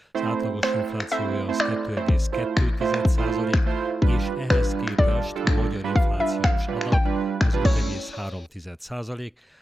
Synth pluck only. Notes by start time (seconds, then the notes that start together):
0.63 C5
1.12 E5
1.60 D5
1.97 C5
4.50 B4
4.99 D5
5.96 F5
6.20 E5
6.45 F5
6.93 G5
7.65 C#5